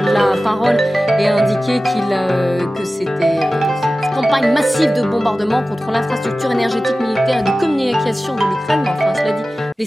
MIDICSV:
0, 0, Header, 1, 3, 480
1, 0, Start_track
1, 0, Key_signature, 1, "major"
1, 0, Tempo, 607287
1, 138, Time_signature, 4, 2, 24, 8
1, 7688, End_track
2, 0, Start_track
2, 0, Title_t, "Balafon"
2, 0, Program_c, 0, 12
2, 54, Note_on_c, 0, 72, 77
2, 155, Note_off_c, 0, 72, 0
2, 155, Note_on_c, 0, 71, 89
2, 522, Note_on_c, 0, 74, 94
2, 527, Note_off_c, 0, 71, 0
2, 619, Note_off_c, 0, 74, 0
2, 622, Note_on_c, 0, 72, 92
2, 679, Note_off_c, 0, 72, 0
2, 749, Note_on_c, 0, 74, 88
2, 852, Note_off_c, 0, 74, 0
2, 857, Note_on_c, 0, 76, 94
2, 978, Note_off_c, 0, 76, 0
2, 984, Note_on_c, 0, 74, 88
2, 1089, Note_on_c, 0, 76, 92
2, 1101, Note_off_c, 0, 74, 0
2, 1465, Note_on_c, 0, 78, 91
2, 1475, Note_off_c, 0, 76, 0
2, 2156, Note_off_c, 0, 78, 0
2, 2543, Note_on_c, 0, 76, 88
2, 2614, Note_off_c, 0, 76, 0
2, 2699, Note_on_c, 0, 78, 85
2, 2849, Note_off_c, 0, 78, 0
2, 2857, Note_on_c, 0, 79, 96
2, 3008, Note_off_c, 0, 79, 0
2, 3025, Note_on_c, 0, 81, 99
2, 3096, Note_off_c, 0, 81, 0
2, 3183, Note_on_c, 0, 78, 89
2, 3344, Note_on_c, 0, 76, 84
2, 3347, Note_off_c, 0, 78, 0
2, 3498, Note_on_c, 0, 74, 87
2, 3507, Note_off_c, 0, 76, 0
2, 3654, Note_on_c, 0, 72, 81
2, 3664, Note_off_c, 0, 74, 0
2, 3806, Note_off_c, 0, 72, 0
2, 3810, Note_on_c, 0, 74, 83
2, 4983, Note_off_c, 0, 74, 0
2, 5412, Note_on_c, 0, 72, 72
2, 5663, Note_off_c, 0, 72, 0
2, 5666, Note_on_c, 0, 76, 77
2, 5792, Note_on_c, 0, 78, 81
2, 5795, Note_off_c, 0, 76, 0
2, 5902, Note_on_c, 0, 79, 93
2, 5905, Note_off_c, 0, 78, 0
2, 6277, Note_on_c, 0, 81, 97
2, 6281, Note_off_c, 0, 79, 0
2, 6635, Note_off_c, 0, 81, 0
2, 6644, Note_on_c, 0, 83, 100
2, 6877, Note_on_c, 0, 81, 87
2, 6879, Note_off_c, 0, 83, 0
2, 6989, Note_off_c, 0, 81, 0
2, 7004, Note_on_c, 0, 78, 79
2, 7111, Note_off_c, 0, 78, 0
2, 7118, Note_on_c, 0, 76, 80
2, 7229, Note_off_c, 0, 76, 0
2, 7251, Note_on_c, 0, 74, 75
2, 7688, Note_off_c, 0, 74, 0
2, 7688, End_track
3, 0, Start_track
3, 0, Title_t, "Kora"
3, 0, Program_c, 1, 46
3, 0, Note_on_c, 1, 50, 73
3, 0, Note_on_c, 1, 66, 68
3, 0, Note_on_c, 1, 69, 70
3, 0, Note_on_c, 1, 71, 69
3, 28, Note_on_c, 1, 62, 66
3, 82, Note_on_c, 1, 64, 65
3, 129, Note_on_c, 1, 43, 86
3, 176, Note_off_c, 1, 66, 0
3, 178, Note_off_c, 1, 50, 0
3, 262, Note_on_c, 1, 76, 65
3, 388, Note_off_c, 1, 71, 0
3, 504, Note_on_c, 1, 50, 75
3, 519, Note_off_c, 1, 69, 0
3, 742, Note_on_c, 1, 67, 63
3, 842, Note_off_c, 1, 50, 0
3, 851, Note_on_c, 1, 50, 81
3, 988, Note_on_c, 1, 72, 68
3, 1080, Note_off_c, 1, 76, 0
3, 1095, Note_on_c, 1, 48, 79
3, 1140, Note_off_c, 1, 43, 0
3, 1140, Note_off_c, 1, 50, 0
3, 1218, Note_off_c, 1, 67, 0
3, 1221, Note_on_c, 1, 67, 64
3, 1320, Note_off_c, 1, 64, 0
3, 1327, Note_on_c, 1, 66, 67
3, 1355, Note_off_c, 1, 62, 0
3, 1458, Note_on_c, 1, 60, 70
3, 1567, Note_off_c, 1, 67, 0
3, 1570, Note_on_c, 1, 67, 63
3, 1697, Note_on_c, 1, 69, 64
3, 1799, Note_off_c, 1, 48, 0
3, 1808, Note_on_c, 1, 48, 79
3, 1927, Note_off_c, 1, 72, 0
3, 2049, Note_on_c, 1, 43, 81
3, 2096, Note_off_c, 1, 66, 0
3, 2100, Note_off_c, 1, 48, 0
3, 2181, Note_on_c, 1, 76, 64
3, 2420, Note_on_c, 1, 50, 66
3, 2660, Note_off_c, 1, 67, 0
3, 2663, Note_on_c, 1, 67, 60
3, 2738, Note_off_c, 1, 69, 0
3, 2769, Note_off_c, 1, 50, 0
3, 2778, Note_on_c, 1, 50, 82
3, 2881, Note_off_c, 1, 60, 0
3, 2914, Note_on_c, 1, 72, 66
3, 2998, Note_off_c, 1, 76, 0
3, 3016, Note_off_c, 1, 50, 0
3, 3026, Note_on_c, 1, 50, 78
3, 3061, Note_off_c, 1, 43, 0
3, 3148, Note_on_c, 1, 69, 62
3, 3250, Note_off_c, 1, 67, 0
3, 3254, Note_on_c, 1, 67, 66
3, 3392, Note_on_c, 1, 62, 76
3, 3497, Note_off_c, 1, 69, 0
3, 3500, Note_on_c, 1, 69, 65
3, 3630, Note_on_c, 1, 71, 68
3, 3677, Note_off_c, 1, 72, 0
3, 3738, Note_off_c, 1, 50, 0
3, 3747, Note_on_c, 1, 50, 78
3, 3977, Note_on_c, 1, 43, 83
3, 4020, Note_off_c, 1, 50, 0
3, 4116, Note_on_c, 1, 76, 63
3, 4351, Note_on_c, 1, 50, 75
3, 4370, Note_off_c, 1, 67, 0
3, 4541, Note_off_c, 1, 69, 0
3, 4594, Note_on_c, 1, 67, 60
3, 4601, Note_off_c, 1, 71, 0
3, 4690, Note_off_c, 1, 50, 0
3, 4699, Note_on_c, 1, 50, 81
3, 4719, Note_off_c, 1, 62, 0
3, 4821, Note_on_c, 1, 72, 69
3, 4933, Note_off_c, 1, 76, 0
3, 4936, Note_on_c, 1, 48, 78
3, 4980, Note_off_c, 1, 43, 0
3, 4980, Note_off_c, 1, 50, 0
3, 5065, Note_off_c, 1, 67, 0
3, 5068, Note_on_c, 1, 67, 66
3, 5172, Note_on_c, 1, 66, 66
3, 5304, Note_on_c, 1, 60, 70
3, 5407, Note_off_c, 1, 67, 0
3, 5410, Note_on_c, 1, 67, 64
3, 5534, Note_on_c, 1, 69, 64
3, 5644, Note_off_c, 1, 48, 0
3, 5653, Note_on_c, 1, 48, 79
3, 5760, Note_off_c, 1, 72, 0
3, 5892, Note_on_c, 1, 43, 89
3, 5939, Note_off_c, 1, 66, 0
3, 5940, Note_off_c, 1, 48, 0
3, 6024, Note_on_c, 1, 76, 67
3, 6263, Note_on_c, 1, 50, 74
3, 6511, Note_off_c, 1, 67, 0
3, 6514, Note_on_c, 1, 67, 63
3, 6576, Note_off_c, 1, 69, 0
3, 6609, Note_off_c, 1, 50, 0
3, 6619, Note_on_c, 1, 50, 81
3, 6727, Note_off_c, 1, 60, 0
3, 6755, Note_on_c, 1, 72, 63
3, 6841, Note_off_c, 1, 76, 0
3, 6854, Note_off_c, 1, 50, 0
3, 6863, Note_on_c, 1, 50, 79
3, 6900, Note_off_c, 1, 43, 0
3, 6988, Note_on_c, 1, 69, 63
3, 7096, Note_off_c, 1, 67, 0
3, 7099, Note_on_c, 1, 67, 64
3, 7228, Note_on_c, 1, 62, 74
3, 7329, Note_off_c, 1, 69, 0
3, 7332, Note_on_c, 1, 69, 65
3, 7460, Note_on_c, 1, 71, 66
3, 7508, Note_off_c, 1, 72, 0
3, 7563, Note_off_c, 1, 50, 0
3, 7572, Note_on_c, 1, 50, 81
3, 7688, Note_off_c, 1, 50, 0
3, 7688, Note_off_c, 1, 62, 0
3, 7688, Note_off_c, 1, 67, 0
3, 7688, Note_off_c, 1, 69, 0
3, 7688, Note_off_c, 1, 71, 0
3, 7688, End_track
0, 0, End_of_file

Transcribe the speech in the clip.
la parole et a indiqué qu'il, euh, que c'était cette campagne massive de bombardement contre l'infrastructure énergétique militaire et de communication de l'Ukraine. Mais enfin, cela dit, les